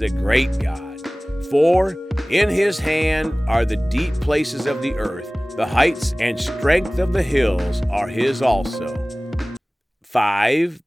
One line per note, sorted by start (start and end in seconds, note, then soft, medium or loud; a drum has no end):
0.00 0.59 A#1 medium
0.00 3.99 C#4 medium
0.00 3.76 A#4 medium
0.00 2.43 C#5 medium
0.00 3.46 C#5 medium
0.08 shaker medium
0.37 snare loud
0.53 shaker medium
0.60 0.74 A#1 medium
0.60 kick loud
0.76 shaker soft
0.98 shaker soft
1.05 snare loud
1.21 shaker soft
1.28 1.42 F1 medium
1.43 shaker medium
1.73 kick medium
1.89 shaker soft
2.11 kick loud
2.19 snare loud
2.34 shaker soft
2.41 2.55 A#1 loud
2.41 9.57 A#2 medium
2.41 3.50 D#5 medium
2.41 kick loud
2.56 shaker soft
2.61 9.57 A#3 medium
2.79 kick medium
2.79 shaker soft
2.86 snare loud
3.01 kick loud
3.01 shaker soft
3.09 3.23 F1 medium
3.24 low bongo soft
3.24 shaker medium
3.29 4.20 A#1 medium
3.29 9.57 F4 medium
3.54 kick loud
3.69 9.57 F#4 medium
3.69 shaker medium
3.97 9.57 D#5 medium
3.97 snare loud
4.14 shaker soft
4.22 4.36 A#1 medium
4.22 kick loud
4.37 shaker soft
4.59 low bongo medium
4.59 shaker soft
4.67 5.76 C5 medium
4.67 snare loud
4.82 shaker soft
4.89 5.03 F1 medium
5.05 low bongo soft
5.05 shaker medium
5.35 kick medium
5.50 shaker soft
5.72 kick loud
5.80 snare medium
5.95 shaker soft
6.02 6.16 A#1 medium
6.02 kick loud
6.18 shaker soft
6.40 kick medium
6.40 shaker soft
6.48 7.56 D#5 medium
6.48 snare loud
6.62 kick loud
6.62 shaker soft
6.70 6.84 F1 medium
6.85 low bongo medium
6.85 shaker soft
6.93 7.82 A#1 medium
7.15 kick medium
7.30 shaker medium
7.60 snare medium
7.75 shaker soft
7.83 7.96 A#1 medium
7.83 kick loud
7.98 shaker soft
8.20 low bongo medium
8.20 shaker soft
8.27 snare medium
8.43 shaker soft
8.50 8.64 F1 medium
8.65 low bongo medium
8.65 shaker medium
8.73 9.57 C5 medium
8.88 shaker soft
8.95 kick medium
9.10 shaker medium
9.33 kick loud
9.40 snare loud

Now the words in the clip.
a great God. For in his hand are the deep places of the earth, the heights and strength of the hills are his also. 5.